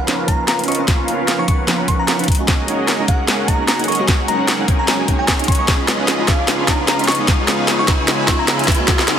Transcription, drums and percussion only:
0.08 snare soft
0.08 closed hi-hat medium
0.28 kick medium
0.28 closed hi-hat medium
0.48 snare medium
0.48 closed hi-hat medium
0.59 closed hi-hat soft
0.64 closed hi-hat medium
0.68 closed hi-hat soft
0.72 closed hi-hat medium
0.75 closed hi-hat medium
0.88 kick loud
0.88 snare medium
0.88 closed hi-hat medium
1.08 closed hi-hat medium
1.28 snare medium
1.28 closed hi-hat medium
1.48 kick loud
1.48 closed hi-hat medium
1.68 snare medium
1.68 closed hi-hat medium
1.88 kick medium
1.88 closed hi-hat medium
2.08 snare medium
2.08 closed hi-hat medium
2.19 closed hi-hat medium
2.24 closed hi-hat medium
2.28 kick loud
2.28 closed hi-hat soft
2.32 closed hi-hat medium
2.35 closed hi-hat medium
2.48 kick loud
2.48 snare medium
2.48 closed hi-hat medium
2.68 closed hi-hat medium
2.88 snare medium
2.88 closed hi-hat medium
3.08 kick loud
3.08 closed hi-hat medium
3.28 snare medium
3.28 closed hi-hat medium
3.48 kick medium
3.48 closed hi-hat medium
3.68 snare medium
3.68 closed hi-hat medium
3.79 closed hi-hat soft
3.84 closed hi-hat medium
3.88 closed hi-hat soft
3.92 closed hi-hat medium
3.95 closed hi-hat medium
4.08 kick loud
4.08 snare medium
4.08 closed hi-hat medium
4.28 closed hi-hat medium
4.48 snare medium
4.48 closed hi-hat medium
4.68 kick loud
4.68 closed hi-hat medium
4.88 snare medium
4.88 closed hi-hat medium
5.08 kick medium
5.08 closed hi-hat medium
5.28 kick medium
5.28 snare medium
5.28 closed hi-hat medium
5.39 closed hi-hat soft
5.44 closed hi-hat medium
5.48 kick loud
5.48 closed hi-hat soft
5.52 closed hi-hat medium
5.55 closed hi-hat medium
5.68 kick loud
5.68 snare medium
5.68 closed hi-hat medium
5.88 snare medium
5.88 closed hi-hat medium
6.08 snare medium
6.08 closed hi-hat medium
6.28 kick loud
6.28 snare medium
6.28 closed hi-hat medium
6.48 snare medium
6.48 closed hi-hat medium
6.68 kick medium
6.68 snare medium
6.68 closed hi-hat medium
6.88 snare medium
6.88 closed hi-hat medium
6.99 closed hi-hat medium
7.04 closed hi-hat medium
7.08 snare medium
7.08 closed hi-hat medium
7.08 open hi-hat medium
7.15 closed hi-hat medium
7.28 kick loud
7.28 snare medium
7.28 closed hi-hat medium
7.48 snare medium
7.48 closed hi-hat medium
7.68 snare medium
7.68 closed hi-hat medium
7.88 kick loud
7.88 snare medium
7.88 closed hi-hat medium
8.08 snare medium
8.08 closed hi-hat medium
8.28 kick medium
8.28 snare medium
8.28 closed hi-hat medium
8.48 snare medium
8.48 closed hi-hat medium
8.59 closed hi-hat soft
8.64 closed hi-hat medium
8.68 kick loud
8.68 snare medium
8.68 closed hi-hat medium
8.68 open hi-hat medium
8.75 closed hi-hat medium
8.88 kick loud
8.88 snare medium
8.88 closed hi-hat medium
8.99 snare medium
9.08 snare medium
9.08 closed hi-hat medium

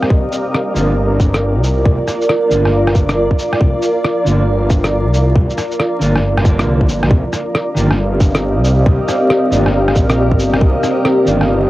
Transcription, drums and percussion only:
0.03 cross-stick medium
0.10 kick loud
0.32 shaker medium
0.54 cross-stick loud
0.76 shaker medium
1.20 kick medium
1.20 shaker medium
1.34 cross-stick loud
1.34 shaker soft
1.64 shaker medium
1.86 kick loud
2.08 cross-stick soft
2.08 shaker medium
2.22 shaker soft
2.29 cross-stick loud
2.51 shaker soft
2.65 cross-stick medium
2.87 cross-stick medium
2.95 kick loud
2.95 shaker soft
3.09 cross-stick loud
3.09 shaker soft
3.31 kick medium
3.39 shaker medium
3.53 cross-stick medium
3.61 kick loud
3.82 shaker medium
4.04 cross-stick loud
4.26 shaker medium
4.70 kick medium
4.70 shaker medium
4.84 cross-stick loud
4.84 shaker soft
5.14 shaker medium
5.36 kick loud
5.50 shaker soft
5.58 cross-stick soft
5.58 shaker medium
5.72 shaker soft
5.80 cross-stick loud
6.02 shaker medium
6.16 cross-stick medium
6.37 cross-stick medium
6.45 kick medium
6.45 shaker medium
6.59 cross-stick loud
6.59 shaker soft
6.81 kick medium
6.89 shaker medium
7.03 cross-stick medium
7.11 kick loud
7.33 cross-stick soft
7.33 shaker medium
7.55 cross-stick loud
7.77 shaker medium
7.91 cross-stick medium
8.20 kick loud
8.20 shaker medium
8.35 cross-stick loud
8.35 shaker soft
8.65 shaker medium
8.86 kick loud
9.09 cross-stick soft
9.09 shaker medium
9.30 cross-stick loud
9.52 shaker medium
9.66 cross-stick medium
9.88 cross-stick medium
9.96 kick loud
9.96 shaker medium
10.10 cross-stick loud
10.10 shaker soft
10.32 kick medium
10.40 shaker medium
10.54 cross-stick medium
10.61 kick loud
10.83 cross-stick soft
10.83 shaker medium
11.05 cross-stick loud
11.27 shaker medium
11.41 cross-stick medium

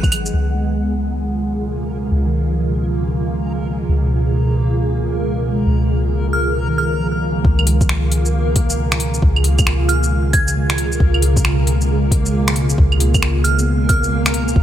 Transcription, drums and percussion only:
0.03 kick loud
0.03 claves soft
0.03 shaker soft
0.12 open hi-hat medium
0.12 claves medium
0.26 shaker medium
7.45 kick loud
7.59 claves medium
7.67 open hi-hat medium
7.81 kick loud
7.81 shaker medium
7.89 finger snap loud
8.12 open hi-hat medium
8.25 shaker medium
8.56 kick loud
8.56 open hi-hat medium
8.70 shaker medium
8.92 finger snap loud
8.92 shaker soft
9.00 open hi-hat medium
9.14 shaker medium
9.22 kick loud
9.36 claves medium
9.44 open hi-hat medium
9.59 kick loud
9.59 claves medium
9.59 shaker medium
9.67 finger snap loud
9.89 open hi-hat medium
10.03 shaker medium
10.33 kick loud
10.33 open hi-hat medium
10.48 shaker medium
10.70 finger snap loud
10.70 shaker soft
10.78 open hi-hat medium
10.92 shaker medium
11.00 kick loud
11.14 claves soft
11.22 open hi-hat medium
11.37 kick loud
11.37 shaker medium
11.45 finger snap loud
11.67 open hi-hat medium
11.81 shaker medium
12.11 kick loud
12.11 open hi-hat medium
12.26 shaker medium
12.48 finger snap loud
12.48 shaker soft
12.56 open hi-hat medium
12.70 shaker medium
12.78 kick loud
12.92 claves soft
13.00 open hi-hat medium
13.14 kick loud
13.14 claves medium
13.14 shaker medium
13.23 finger snap loud
13.45 open hi-hat medium
13.45 shaker soft
13.59 shaker medium
13.89 kick loud
13.89 open hi-hat medium
14.04 shaker medium
14.26 finger snap loud
14.26 shaker soft
14.34 open hi-hat medium
14.48 shaker medium
14.56 kick loud

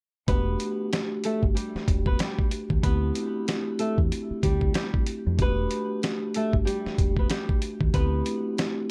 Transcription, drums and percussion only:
0.28 kick loud
0.28 closed hi-hat medium
0.60 closed hi-hat medium
0.93 snare loud
0.93 closed hi-hat medium
1.24 closed hi-hat medium
1.43 kick medium
1.57 closed hi-hat medium
1.76 snare soft
1.88 kick medium
1.88 closed hi-hat medium
2.06 kick medium
2.19 snare loud
2.19 closed hi-hat medium
2.39 kick medium
2.51 closed hi-hat medium
2.70 kick medium
2.83 kick loud
2.83 closed hi-hat medium
3.15 closed hi-hat medium
3.48 snare loud
3.48 closed hi-hat medium
3.79 closed hi-hat medium
3.98 kick medium
4.12 closed hi-hat medium
4.43 kick medium
4.43 closed hi-hat medium
4.61 kick medium
4.74 snare loud
4.74 closed hi-hat medium
4.94 kick medium
5.07 closed hi-hat medium
5.39 kick loud
5.39 closed hi-hat medium
5.71 closed hi-hat medium
6.03 snare loud
6.03 closed hi-hat medium
6.34 closed hi-hat medium
6.53 kick medium
6.67 closed hi-hat medium
6.86 snare soft
6.98 kick medium
6.98 closed hi-hat medium
7.17 kick medium
7.30 snare loud
7.30 closed hi-hat medium
7.49 kick loud
7.62 closed hi-hat medium
7.81 kick loud
7.94 kick loud
7.94 closed hi-hat medium
8.26 closed hi-hat medium
8.58 snare loud
8.58 closed hi-hat medium

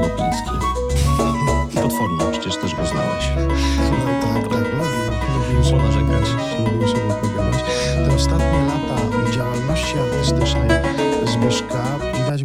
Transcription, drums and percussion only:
0.02 high conga soft
0.02 low agogo loud
0.02 maracas medium
0.17 high conga soft
0.17 maracas medium
0.32 high conga loud
0.32 low agogo medium
0.32 maracas medium
0.47 maracas soft
0.61 high conga soft
0.61 low conga medium
0.61 low agogo loud
0.61 maracas medium
0.75 maracas medium
0.90 high conga soft
0.90 low agogo medium
0.90 maracas medium
1.04 high conga medium
1.04 maracas soft
1.19 high conga loud
1.19 high timbale loud
1.19 maracas loud
1.47 high conga loud
1.47 high timbale medium
1.47 maracas loud
1.76 high conga loud
1.76 high timbale loud
1.76 maracas loud
2.20 high conga loud
2.20 high timbale loud
2.20 maracas loud
2.34 high conga soft
2.34 low agogo loud
2.49 high conga soft
2.63 high conga loud
2.63 low agogo medium
2.77 high conga soft
2.91 high conga soft
2.91 low conga loud
2.91 low agogo loud
3.06 high conga soft
3.06 low conga medium
3.20 high conga soft
3.20 low agogo medium
3.49 high conga soft
3.49 low agogo loud
3.63 high conga soft
3.63 low agogo medium
3.78 high conga loud
3.93 low agogo loud
4.07 high conga soft
4.07 low agogo medium
4.21 high conga soft
4.35 high conga medium
4.35 low timbale medium
4.35 low agogo loud
4.50 high conga medium
4.50 low agogo medium
4.65 low agogo loud
4.79 high conga soft
4.93 high conga loud
4.93 low agogo medium
5.21 high conga soft
5.21 low conga medium
5.21 low agogo loud
5.36 high conga soft
5.36 low conga medium
5.51 high conga soft
5.51 low agogo medium
5.79 high conga soft
5.79 low agogo loud
5.94 high conga soft
5.94 low agogo loud
6.07 high conga loud
6.22 low agogo loud
6.37 high conga soft
6.37 low agogo medium
6.51 high conga soft
6.66 high conga medium
6.66 low timbale medium
6.66 low agogo loud
6.80 high conga medium
6.80 low agogo medium
6.95 high conga soft
6.95 low agogo loud
6.95 maracas medium
7.09 high conga soft
7.09 maracas medium
7.23 high conga loud
7.23 low agogo medium
7.23 maracas medium
7.38 maracas soft
7.52 high conga soft
7.52 low conga medium
7.52 low agogo loud
7.52 maracas medium
7.67 high conga soft
7.67 low conga medium
7.81 high conga soft
7.81 low agogo medium
7.81 maracas medium
7.96 high conga medium
7.96 maracas soft
8.10 low agogo loud
8.10 maracas medium
8.25 high conga soft
8.25 low agogo medium
8.39 high conga loud
8.39 maracas medium
8.53 low agogo loud
8.53 maracas soft
8.68 high conga soft
8.68 low agogo medium
8.68 maracas medium
8.82 high conga soft
8.96 high conga medium
8.96 low timbale medium
8.96 low agogo loud
8.96 maracas medium
9.11 high conga medium
9.11 low agogo medium
9.11 maracas soft
9.25 high conga soft
9.25 low agogo loud
9.25 maracas medium
9.40 high conga soft
9.54 high conga loud
9.54 low agogo medium
9.54 maracas medium
9.69 maracas soft
9.83 high conga soft
9.83 low conga medium
9.83 low agogo loud
9.83 maracas medium
9.98 high conga soft
9.98 low conga medium
10.11 high conga soft
10.11 low timbale medium
10.11 low agogo medium
10.11 maracas medium
10.26 high conga medium
10.26 maracas soft
10.40 high timbale medium
10.40 low agogo loud
10.40 maracas medium
10.54 high conga soft
10.54 high timbale medium
10.54 low agogo loud
10.69 high conga loud
10.69 high timbale medium
10.69 maracas medium
10.83 high timbale medium
10.83 low agogo loud
10.83 maracas soft
10.98 low timbale loud
10.98 low agogo medium
10.98 maracas medium
11.12 high conga soft
11.12 low timbale loud
11.12 maracas medium
11.26 high conga medium
11.26 low timbale medium
11.26 low agogo loud
11.26 maracas medium
11.41 high conga medium
11.41 low timbale medium
11.41 low agogo medium
11.41 maracas soft
11.56 low agogo loud
11.56 maracas medium
11.70 high conga soft
11.70 maracas medium
11.85 high conga medium
11.85 low agogo medium
11.85 maracas medium
11.99 high conga soft
11.99 maracas soft
12.13 high conga soft
12.13 low conga medium
12.13 low agogo loud
12.13 maracas medium

